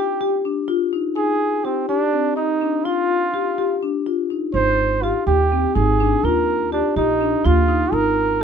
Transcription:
Already playing: G4
0.21 G4
0.45 D4
0.68 F4
0.93 D#4
1.16 D#4 G#4
1.65 C4 G4
1.89 D4 G4
2.13 C4
2.36 D#4
2.61 D4
2.85 F4
3.34 G4
3.58 G4
3.83 D4
4.06 F4
4.30 D#4
4.54 G#1 D#4 C5
5.02 F4 G4
5.27 D#2 G4
5.52 C4
5.75 G#1 D#4 G#4
6.00 D4
6.23 D#2 F4 A#4
6.72 D4 G4
6.96 A#1 D#4 G4
7.21 D4
7.45 D#2 F4
7.68 D#4
7.92 G#1 D#4 A#4

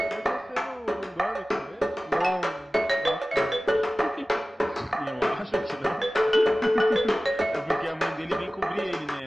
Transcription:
Already playing: E5
0.11 bombo rim, djembe slap
0.25 bombo rim, cowbell, djembe slap, djembe tone
0.56 djembe slap
0.72 djembe slap
0.88 bombo rim, bombo low, cowbell, djembe tone, djembe bass
1.03 djembe slap
1.19 bombo rim, djembe slap
1.35 cowbell
1.50 bombo rim, djembe slap, djembe tone
1.81 bombo low, cowbell, djembe bass
1.97 bombo rim, djembe slap
2.12 bombo rim, cowbell, djembe tone
2.21 A5
2.25 F#5, djembe slap
2.43 cowbell, djembe slap
2.74 E5, bombo low, cowbell, djembe slap, djembe tone, djembe bass
2.90 C#5, djembe slap
3.05 B4, bombo rim
3.22 cowbell
3.31 E5
3.36 C#5, djembe slap, djembe tone
3.52 B4
3.67 A4, bombo low, cowbell, djembe bass
3.83 bombo rim, djembe slap
3.99 bombo rim, cowbell, djembe tone
4.14 djembe slap
4.30 cowbell, djembe slap
4.60 bombo low, cowbell, djembe slap, djembe tone, djembe bass
4.76 djembe slap
4.93 bombo rim
5.07 cowbell
5.22 djembe slap, djembe tone
5.54 bombo low, cowbell, djembe bass
5.70 bombo rim, djembe slap
5.84 bombo rim, cowbell, djembe tone
6.00 B4, djembe slap
6.15 A4, cowbell, djembe slap
6.33 A4
6.46 bombo low, cowbell, djembe slap, djembe tone, djembe bass
6.62 A4, djembe slap
6.78 A4, bombo rim
6.92 B4, cowbell
7.08 djembe slap, djembe tone
7.26 C#5
7.39 E5, bombo low, cowbell, djembe slap, djembe bass
7.54 djembe slap
7.70 bombo rim, cowbell, djembe tone
8.01 bombo rim, cowbell, djembe slap
8.16 bombo rim
8.31 bombo rim, bombo low, cowbell, djembe tone, djembe bass
8.48 bombo rim, djembe bass
8.62 bombo rim, djembe bass
8.77 bombo rim, cowbell, djembe bass
8.93 djembe slap
9.09 djembe slap

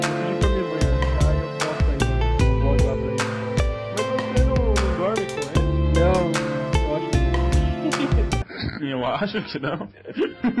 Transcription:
Already playing: D3 F3 A3 C4 E4 F4 A4 C5 E5
0.02 clap, closed hi-hat
0.41 C5, kick, closed hi-hat
0.81 C2, kick, closed hi-hat
1.02 cross-stick
1.21 D2, kick, closed hi-hat
1.60 clap, closed hi-hat
1.80 kick
2.00 A#1 G4, closed hi-hat
2.21 A4
2.39 A1 A2 C3 A3 C4 G4 B4, kick, closed hi-hat
2.79 A2 A3 C4 G4 A4, kick, closed hi-hat
2.87 B4
2.99 C2
3.18 clap, closed hi-hat
3.57 D5, kick, closed hi-hat
3.97 C5, closed hi-hat
4.19 cross-stick
4.37 C2, kick, closed hi-hat
4.56 kick
4.76 clap, closed hi-hat
5.16 G4, closed hi-hat
5.29 closed hi-hat
5.37 A4
5.42 closed hi-hat
5.55 D2 C3 D3 F3 A3 D4 E4 F4 C5 E5, kick, closed hi-hat
5.94 D3 A3 E4 F4 C5, closed hi-hat
6.15 C2, closed hi-hat
6.34 clap, closed hi-hat
6.73 A4, kick, closed hi-hat
7.13 C2 F4, kick, closed hi-hat
7.34 cross-stick
7.52 D2, kick, closed hi-hat
7.92 clap, closed hi-hat
8.12 kick
8.32 A#1 G4, closed hi-hat

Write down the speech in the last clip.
Vou pedir pra minha mãe achar e eu posto aí no, no blog lá pra gente dar uma olhada. Mas você não, não dorme com ele? Não, eu acho que não. Eu acho que não.